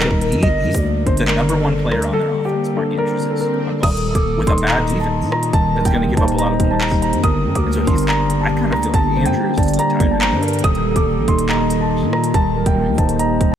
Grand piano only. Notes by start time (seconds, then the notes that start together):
0.00 A#4
0.21 A#4
0.43 D#5
0.75 D5
1.07 C5
1.28 A#4
1.60 A4
1.92 A#4
2.13 A4
2.45 G4
2.77 A4
2.98 A#4
3.31 A4
3.41 A#4
3.83 D#6
4.15 D6
4.47 C6
4.68 A#5
5.00 A5
5.32 A#5
5.53 A5
5.86 G5
6.17 A5
6.39 A#5
6.71 A5
6.81 A#5
7.02 A#5
7.24 D#6
7.56 D6
7.87 C6
8.09 A#5
8.41 A5
8.73 A#5
8.94 A5
9.26 G5
9.58 A5
9.79 A#5
10.11 A5
10.21 A#5
10.64 D#6
10.96 D6
11.28 C6
11.49 A#5
11.81 A5
12.13 A#5
12.34 A5
12.66 G5
12.98 A5
13.19 A#5